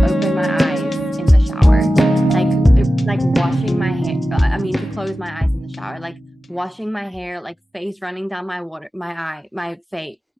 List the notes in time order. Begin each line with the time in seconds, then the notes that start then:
Already playing: D#3 F#3 G#3 A#3 C#4 D#4
0.07 shaker
0.22 closed hi-hat, shaker
0.24 shaker
0.43 shaker
0.58 snare, shaker
0.76 shaker
0.92 closed hi-hat, shaker
0.93 shaker
1.12 shaker
1.27 kick, shaker
1.46 shaker
1.62 D#3 F#3 G#3 G#5, kick, closed hi-hat, shaker
1.66 A#3 D#4
1.81 shaker
1.83 shaker
1.95 C#3 F3 G#3 C4 G#4 F5, snare, shaker
2.00 D#4
2.16 shaker
2.30 F5, closed hi-hat, shaker
2.51 shaker
2.65 A#2 C#3 F3 A#3 C4, kick, shaker
2.84 shaker
2.98 closed hi-hat, shaker
3.18 C3 C4, shaker
3.33 C#3 C#4, snare, shaker
3.52 shaker
3.68 F3 F4, closed hi-hat, shaker
4.02 D#3 D#4, shaker
4.22 shaker
4.38 kick, closed hi-hat, shaker
4.59 shaker
4.72 A2 G3 C#4, snare, shaker
4.92 shaker
5.07 closed hi-hat, shaker
5.26 shaker
5.41 C3 F#3 C4, kick
5.74 closed hi-hat
6.44 closed hi-hat
7.14 kick, closed hi-hat
7.48 G#2 F#3 C4
7.83 closed hi-hat